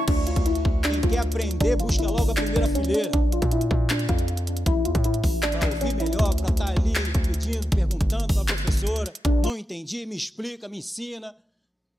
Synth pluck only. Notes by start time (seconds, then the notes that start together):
0.08 D4 D5
0.27 F4 F5
0.46 E4 E5
0.84 D4 D5
1.03 F4 F5
1.61 D4 D5
1.80 F4 F5
1.99 E4 E5
2.37 D4 D5
2.56 D4 D5
2.75 C#4 C#5
2.94 D4 D5
3.13 D4 D5
3.32 F4 F5
3.52 E4 E5
3.90 D4 D5
4.09 F4 F5
4.67 E4 E5
4.85 F4 F5
5.05 E4 E5
5.43 D4 D5
5.62 D4 D5
5.81 C#4 C#5
6.00 E4 E5
9.25 D4 D5
9.44 F4 F5